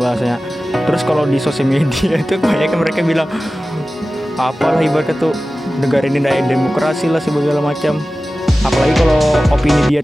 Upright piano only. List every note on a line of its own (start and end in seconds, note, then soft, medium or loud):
0.00 0.71 F#3 medium
0.00 0.71 C#4 medium
0.00 0.71 F#4 medium
0.00 0.71 A#4 medium
0.00 0.71 C#5 medium
0.00 0.71 F#5 medium
0.74 2.41 B2 medium
0.74 2.41 D#4 medium
0.74 2.41 F#4 medium
0.74 2.41 B4 medium
0.74 2.41 D#5 medium
0.74 2.41 F#5 medium
2.43 4.58 G#3 medium
2.43 4.58 D#4 medium
2.43 4.58 G#4 medium
2.43 4.58 A#4 medium
2.43 4.58 B4 medium
2.43 4.58 D#5 medium
4.61 6.28 C#3 medium
4.61 6.28 F4 medium
4.61 6.28 G#4 medium
4.61 6.28 B4 medium
4.61 6.28 C#5 medium
4.61 6.28 F5 medium
6.30 8.45 F#3 medium
6.30 8.45 C#4 medium
6.30 8.45 F#4 medium
6.30 8.46 A#4 medium
6.30 8.46 C#5 medium
6.30 8.45 F#5 medium
8.72 8.94 B2 loud
8.72 8.94 D#4 medium
8.72 8.94 F#4 medium
8.72 8.94 B4 medium
8.72 8.94 D#5 medium
8.72 8.94 F#5 loud
8.96 9.12 B2 medium
8.96 9.12 D#4 medium
8.96 9.12 F#4 medium
8.96 9.12 B4 medium
8.96 9.12 D#5 medium
8.96 9.12 F#5 loud
9.34 9.57 B2 medium
9.34 9.57 D#4 medium
9.34 9.57 F#4 medium
9.34 9.57 B4 medium
9.34 9.57 D#5 medium
9.34 9.57 F#5 medium
9.69 9.90 B2 medium
9.69 9.90 D#4 medium
9.69 9.90 F#4 medium
9.69 9.90 B4 medium
9.69 9.90 D#5 medium
9.69 9.90 F#5 loud